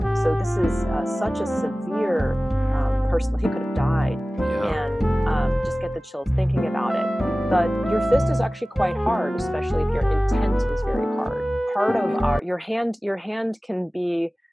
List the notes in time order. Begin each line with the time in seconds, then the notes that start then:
0.01 A1 G4
0.44 F4
0.62 E1 G3 A3 C4 E4
0.85 E4
1.25 E2 D4
1.47 C4
1.57 G3 A3 C4 G4
1.90 D4
2.10 C4
2.19 F1
2.50 G1
3.13 A#1
3.44 G3 A#3 D4 E4
3.76 C2
4.38 D2 G3 A#3 D4 E4 C5
4.69 G1 A#4
5.00 F1 G3 A3 C4 E4 A4
5.34 C5
5.63 E1
6.26 C2
6.56 G3 A3 C4 F4
6.89 E5
7.19 G1 G3 B3 C4 D#4 D5
7.27 E4
7.50 A1 G3 A3 C4 E4 C5
7.84 E5
8.13 C2
8.76 D2 C5
8.96 G#4
9.06 F#3 A#3 C4 F4
9.38 D#2 F#4
9.70 F1 G#4
9.89 A#4
10.01 G1 G4
10.31 A3 B3 D4 E4 A4
10.52 B4
10.63 E1
10.83 G4
10.94 A3 B3 D4 E4 A4
11.26 D2 B4
11.78 G4
11.88 A3 B3 D4 G4
12.20 F1 D5